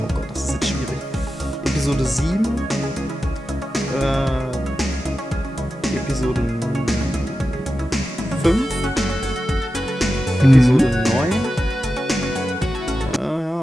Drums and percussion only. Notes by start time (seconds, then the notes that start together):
0.09 kick, closed hi-hat
0.22 closed hi-hat
0.35 closed hi-hat
0.48 closed hi-hat
0.62 snare, closed hi-hat
0.75 closed hi-hat
0.88 closed hi-hat
1.01 closed hi-hat
1.14 kick, closed hi-hat
1.27 closed hi-hat
1.40 closed hi-hat
1.53 closed hi-hat
1.66 snare, closed hi-hat
1.79 closed hi-hat
1.92 closed hi-hat
2.05 closed hi-hat
2.18 kick, closed hi-hat
2.31 closed hi-hat
2.44 closed hi-hat
2.57 closed hi-hat
2.70 snare, closed hi-hat
2.83 closed hi-hat
2.96 closed hi-hat
3.09 closed hi-hat
3.23 kick, closed hi-hat
3.36 closed hi-hat
3.49 closed hi-hat
3.62 closed hi-hat
3.75 snare, closed hi-hat
3.88 closed hi-hat
4.01 closed hi-hat
4.14 closed hi-hat
4.27 kick, closed hi-hat
4.40 closed hi-hat
4.53 closed hi-hat
4.66 closed hi-hat
4.79 snare, closed hi-hat
4.92 closed hi-hat
5.05 closed hi-hat
5.18 closed hi-hat
5.31 kick, closed hi-hat
5.45 closed hi-hat
5.58 closed hi-hat
5.71 closed hi-hat
5.84 snare, closed hi-hat
5.97 closed hi-hat
6.10 closed hi-hat
6.23 closed hi-hat
6.36 kick, closed hi-hat
6.49 closed hi-hat
6.62 closed hi-hat
6.75 closed hi-hat
6.88 snare, closed hi-hat
7.01 closed hi-hat
7.14 closed hi-hat
7.27 closed hi-hat
7.40 kick, closed hi-hat
7.53 closed hi-hat
7.66 closed hi-hat
7.79 closed hi-hat
7.92 snare, closed hi-hat
8.05 closed hi-hat
8.18 closed hi-hat, high tom
8.31 closed hi-hat, mid tom
8.44 kick, closed hi-hat, crash, shaker
8.58 closed hi-hat, shaker
8.71 closed hi-hat, shaker
8.84 closed hi-hat, shaker
8.97 snare, closed hi-hat, shaker
9.10 closed hi-hat, shaker
9.23 open hi-hat, shaker
9.36 closed hi-hat, shaker
9.49 kick, closed hi-hat, shaker
9.62 closed hi-hat
9.75 closed hi-hat, shaker
9.88 closed hi-hat, shaker
10.01 snare, closed hi-hat, shaker
10.14 closed hi-hat, shaker
10.27 open hi-hat, shaker
10.40 closed hi-hat, shaker
10.53 kick, closed hi-hat, shaker
10.66 closed hi-hat, shaker
10.79 closed hi-hat, shaker
10.92 closed hi-hat, shaker
11.05 snare, closed hi-hat, shaker
11.18 closed hi-hat, shaker
11.31 open hi-hat, shaker
11.44 closed hi-hat, shaker
11.57 kick, closed hi-hat, shaker
11.70 closed hi-hat
11.83 closed hi-hat, shaker
11.96 closed hi-hat, shaker
12.10 snare, closed hi-hat, shaker
12.22 closed hi-hat, shaker
12.36 open hi-hat, shaker
12.49 closed hi-hat, shaker
12.62 kick, closed hi-hat, shaker
12.75 closed hi-hat, shaker
12.88 closed hi-hat, shaker
13.01 closed hi-hat, shaker